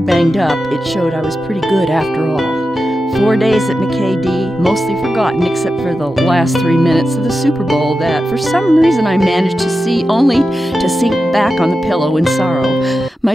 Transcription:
Already playing: G2 B3 D4
0.10 C3 C5
0.48 C4 B4
0.86 E4
1.24 G4
1.62 E4 A4
2.00 C4 G4
2.38 E4 B4
2.76 C4 A4
3.13 C3 G4
3.51 B3 B4
3.90 E4
4.27 G4
4.65 E4 A4
5.03 B3 G4
5.41 E4 G4
5.78 B3
6.16 C3 D5
6.54 B3 B4
6.92 D4
7.30 G4
7.68 D4 A4
8.06 B3 G4
8.44 D4 B4
8.82 B3 A4
9.20 F3 A4
9.58 A3 G4
9.96 C4
10.34 E4
10.72 C4 A4
11.09 A3 C5
11.47 C4 A4
11.85 A3
12.24 C3 C5
12.62 G3 C5
13.00 C4

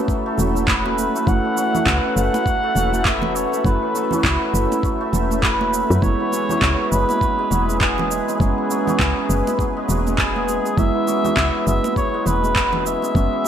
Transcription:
Already playing: E3 A3 B3 C#4 E4 F#4 A4 E5
0.08 F#3, kick, shaker
0.26 A3
0.38 E1 F#3, high conga, low conga, shaker
0.55 A3, high conga, shaker
0.68 B3 B4, kick, clap, shaker
0.85 C#4, high conga
0.98 A3, shaker
1.15 A3, shaker
1.26 F#1 F#3 A3 C#4 E4 F#5, kick, shaker
1.45 E3
1.57 F#3, muted conga, shaker
1.72 F#3 A3 C#4 E4, low conga, shaker
1.86 C#2 B3, kick, clap, shaker
2.04 C#4
2.16 F#1 A3 F#5, shaker
2.33 E4, muted conga, high conga, shaker
2.46 F#3, kick, shaker
2.63 A3
2.75 E1 F#3, high conga, low conga, shaker
2.93 A3, high conga, shaker
3.05 B3 E5, kick, clap, shaker
3.22 C#4, muted conga, high conga, low conga
3.35 A3 C#5, shaker
3.52 A3, muted conga, shaker
3.64 F#1 F#3 A3 C#4 E4 B4, kick, shaker
3.82 E3
3.94 F#3, muted conga, high conga, shaker
4.10 F#3 A3 C#4 E4, low conga, shaker
4.24 C#2 B3 B4, kick, clap, shaker
4.42 C#4
4.54 F#1 A3, shaker
4.71 E4, muted conga, high conga, shaker
4.83 F#3, kick, shaker
5.01 A3
5.13 E1 F#3, high conga, low conga, shaker
5.31 A3, high conga, shaker
5.43 B3 B4, kick, clap, shaker
5.60 C#4, high conga
5.73 A3, shaker
5.90 F#2 A3, shaker
6.02 F#1 F#3 G#3 B3 E4 G#4 B4 C#5, kick, shaker
6.20 E3
6.32 F#3, muted conga, shaker
6.48 F#3 G#3 B3 E4, low conga, shaker
6.62 C#2, kick, clap, shaker
6.79 C#4
6.91 F#1 G#3 B4, shaker
7.09 E4, muted conga, high conga, shaker
7.21 F#3, kick, shaker
7.39 G#3
7.51 E1 F#3, high conga, low conga, shaker
7.69 G#3, high conga, shaker
7.80 B3 G#4, kick, clap, shaker
7.98 C#4, muted conga, high conga, low conga
8.10 G#3, shaker
8.28 G#3, muted conga, shaker
8.39 F#1 F#3 G#3 B3 C#4 G#4, kick, shaker
8.58 E3
8.70 F#3, high conga, shaker
8.85 F#3 G#3 B3, low conga, shaker
8.89 C#4
8.99 C#2 B3, kick, clap, shaker
9.17 C#4
9.29 F#1 G#3, shaker
9.47 E4, muted conga, high conga, shaker
9.59 F#3, kick, shaker
9.77 G#3
9.88 E1 F#3, high conga, low conga, shaker
10.06 G#3, high conga, shaker
10.18 B3 G#4, kick, clap, shaker
10.35 C#4, high conga
10.48 G#3, shaker
10.65 G#3, shaker
10.77 F#1 F#3 G#3 B3 E4 E5, kick, shaker
10.95 E3
11.07 F#3, muted conga, shaker
11.23 F#3 G#3 B3 E4, low conga, shaker
11.37 C#2 B3, kick, clap, shaker
11.54 C#4
11.67 F#1 G#3 E5, shaker
11.84 E4, muted conga, high conga, shaker
11.96 F#3 C#5, kick, shaker
12.14 G#3
12.26 E1 F#3 B4, high conga, low conga, shaker
12.44 G#3, high conga, shaker
12.56 B3, kick, clap, shaker
12.72 C#4, muted conga, high conga, low conga
12.86 G#3 E5, shaker
13.02 G#3, muted conga, shaker
13.14 F#1 F#3 G#3 B3 C#4, kick, shaker
13.33 E3
13.44 muted conga, high conga

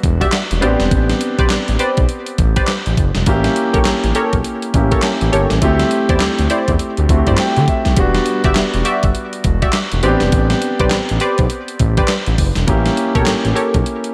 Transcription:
Already playing: G3 B3 D4 F#4
0.03 E1, kick, closed hi-hat
0.21 F#4 G4 D5 E5, kick, closed hi-hat
0.32 snare, clap, closed hi-hat
0.51 E1, closed hi-hat
0.61 A1 B3 C4 D4 G4 B4 C5 D5, closed hi-hat
0.80 E1, snare, closed hi-hat
0.91 A1, kick, closed hi-hat
1.10 snare, closed hi-hat
1.21 closed hi-hat
1.39 B1 G4 B4 C5 D5, kick, closed hi-hat
1.50 A1, snare, clap, closed hi-hat
1.68 A1, closed hi-hat
1.79 G4 B4 C5 D5, closed hi-hat
1.97 B1, kick, closed hi-hat
2.09 closed hi-hat
2.26 closed hi-hat
2.38 A1, kick, closed hi-hat
2.56 G4 B4 C5 D5, kick, closed hi-hat
2.68 snare, clap, closed hi-hat
2.86 A1, closed hi-hat
2.97 F#1, kick, closed hi-hat
3.15 E1, snare, closed hi-hat
3.26 A1 A#3 C#4 E4 G4, kick, closed hi-hat
3.44 snare, closed hi-hat
3.56 closed hi-hat
3.73 B1 G4 A4 A#4 C#5, kick, closed hi-hat
3.85 A1, snare, clap, closed hi-hat
4.04 A1, closed hi-hat
4.15 G4 A4 A#4 C#5, closed hi-hat
4.33 B1, kick, closed hi-hat
4.44 closed hi-hat
4.62 closed hi-hat
4.74 A1 A#3 C#4 E4 G4, kick, closed hi-hat
4.91 G4 A4 A#4 C#5, kick, closed hi-hat
5.02 snare, clap, closed hi-hat
5.21 A1, closed hi-hat
5.32 G1 G4 A4 A#4 C#5, closed hi-hat
5.50 A1, snare, closed hi-hat
5.62 D2 A3 C4 E4 G4, kick, closed hi-hat
5.79 snare, closed hi-hat
5.91 closed hi-hat
6.09 E2 E4 G4 C5 D5, kick, closed hi-hat
6.20 D2, snare, clap, closed hi-hat
6.39 D2, closed hi-hat
6.50 E4 G4 C5 D5, closed hi-hat
6.68 E2, kick, closed hi-hat
6.79 closed hi-hat
6.97 D2, closed hi-hat
7.09 D2 A3 C4 E4 F#4, kick, closed hi-hat
7.17 G4
7.27 G2 E4 G4 C5 D5, kick, closed hi-hat
7.38 G5, snare, clap, closed hi-hat
7.56 D3, closed hi-hat
7.68 E5, kick, closed hi-hat
7.85 B1, snare, closed hi-hat
7.97 E1 G3 B3 D4 F#4, kick, closed hi-hat
8.15 snare, closed hi-hat
8.26 closed hi-hat
8.44 G1 F#4 G4 D5 E5, kick, closed hi-hat
8.55 E1, snare, clap, closed hi-hat
8.74 E1, closed hi-hat
8.85 F#4 G4 D5 E5, closed hi-hat
9.03 G1, kick, closed hi-hat
9.15 closed hi-hat
9.33 closed hi-hat
9.44 E1, kick, closed hi-hat
9.62 F#4 G4 D5 E5, kick, closed hi-hat
9.73 snare, clap, closed hi-hat
9.92 E1, closed hi-hat
10.03 A1 B3 C4 D4 G4 B4 C5 D5, closed hi-hat
10.20 E1, snare, closed hi-hat
10.32 A1, kick, closed hi-hat
10.50 snare, closed hi-hat
10.62 closed hi-hat
10.79 B1 G4 B4 C5 D5, kick, closed hi-hat
10.91 A1, snare, clap, closed hi-hat
11.09 A1, closed hi-hat
11.20 G4 B4 C5 D5, closed hi-hat
11.38 B1, kick, closed hi-hat
11.50 closed hi-hat
11.68 closed hi-hat
11.79 A1, kick, closed hi-hat
11.97 G4 B4 C5 D5, kick, closed hi-hat
12.08 snare, clap, closed hi-hat
12.26 A1, closed hi-hat
12.38 F#1, kick, open hi-hat
12.55 E1, snare, closed hi-hat
12.67 A1 A#3 C#4 E4 G4, kick, closed hi-hat
12.86 snare, closed hi-hat
12.97 closed hi-hat
13.15 B1 G4 A4 A#4 C#5, kick, closed hi-hat
13.26 A1, snare, clap, closed hi-hat
13.45 A1, closed hi-hat
13.55 G4 A4 A#4 C#5, closed hi-hat
13.74 B1, kick, closed hi-hat
13.86 closed hi-hat
14.04 closed hi-hat

